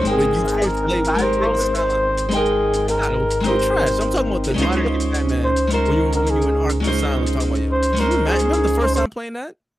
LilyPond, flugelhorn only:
\new Staff \with { instrumentName = "Flugelhorn" } { \time 4/4 \key aes \major \tempo 4 = 106 aes'4 bes'4 c''4 c''4 | aes'4 bes'4 c''4. r8 | r4. c''8 bes'8. bes'16 aes'8. r16 | r4. c''8 bes'8 aes'4 c''16 c''16 | }